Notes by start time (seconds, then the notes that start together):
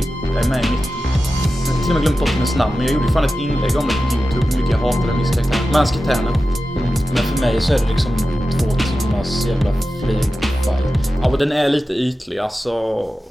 Already playing: C3 F3 F4 G4 C6
0.02 closed hi-hat
0.23 F1
0.43 kick, closed hi-hat
0.54 closed hi-hat
0.63 G1, snare, clap, reverse cymbal
0.84 closed hi-hat
1.04 C2
1.15 kick
1.25 closed hi-hat
1.36 C2
1.45 F1 A#4, kick, crash
1.65 closed hi-hat
1.86 F1
2.06 kick, closed hi-hat
2.17 closed hi-hat
2.27 C2, snare, clap
2.47 closed hi-hat
2.58 kick
2.67 F1
2.88 closed hi-hat
3.08 kick
3.29 closed hi-hat
3.49 F1
3.69 kick, closed hi-hat
3.80 closed hi-hat
3.90 C2, snare, clap
4.10 closed hi-hat
4.31 F1
4.42 kick
4.51 F1, closed hi-hat
4.71 F1, kick
4.92 closed hi-hat
5.12 F1
5.33 kick, closed hi-hat
5.44 closed hi-hat
5.53 C2, snare, clap
5.74 closed hi-hat
5.85 kick
5.94 F1
6.14 closed hi-hat
6.35 kick
6.55 closed hi-hat
6.76 F1
6.96 kick, closed hi-hat
7.07 closed hi-hat
7.16 G1, snare, clap
7.37 F1, closed hi-hat
7.57 F1
7.68 kick
7.78 closed hi-hat
7.98 F1 C5, kick
8.18 closed hi-hat
8.39 F1
8.59 kick, closed hi-hat
8.70 closed hi-hat
8.80 C2, snare, clap
9.00 closed hi-hat
9.11 kick
9.20 F1
9.41 closed hi-hat
9.61 kick
9.82 closed hi-hat
10.02 F1
10.22 kick, closed hi-hat
10.33 closed hi-hat
10.43 C2, snare, clap
10.63 closed hi-hat
10.84 F1
10.95 kick
11.04 F1, closed hi-hat
11.25 F1, kick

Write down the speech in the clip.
är med i mitten. Jag har till och med glömt bort hennes namn men jag gjorde ju fan ett inlägg om det på YouTube hur mycket jag hatar en viss karaktär. Men hans. Mm. Men för mig så är det liksom två timmars jävla flygfight. Ja men den är lite ytlig alltså.